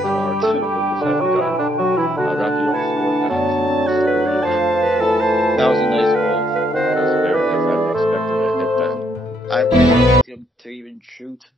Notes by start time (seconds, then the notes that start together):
Already playing: G2 D4 G5
0.03 G3 B3 G4
0.24 D4
0.42 A3 A4
0.62 G3 D4 G4
0.83 B3
1.01 B2 D3 D4
1.20 F#3 B3 F#4
1.40 E3 E4
1.58 D3 D4 G4
1.78 F#3 D4 F#4
1.97 E3 B3 E4
2.16 D3 A3 F#4 F#5 A5
2.36 D4
2.55 F#4
2.72 E3 E4 A4 F#5 A5
2.92 D4 F#4
3.12 D4
3.29 F#2 F#3 B3 D4 D5 A5
3.49 A3
3.67 C4 D4
3.86 F#4 A4 F#5
4.05 D4 B4
4.24 A3 D5
4.43 F2 F3 A3 F4 C5 F5 A5
4.62 A3
4.81 F4 B4
5.00 E3 A4 A5
5.19 F4 C5
5.38 A3
5.57 D3 B4 G5
5.76 B3
5.96 F4 A4
6.15 A4 B4 F5
6.34 F4
6.54 B3 B4
6.73 D#3 C4 F#4 C5 D#5 F#5
6.93 C4 A4
7.12 F#4 A4
7.32 E3 B3 D4 B4 D5
7.54 E4 G#4
7.74 E4 D5
7.93 A2 A3 C4 A4 C5
8.15 A3
8.35 E4
8.54 C4 C5
8.75 B3 E4
8.96 A3
9.15 A2
9.25 A3
9.34 E4
9.44 C5
9.54 A4
9.64 E5
9.72 E1 E2 E3 E4 E5
9.82 A4
9.91 B1 B2 B3 B4 C5 B5
10.01 E4
10.11 A3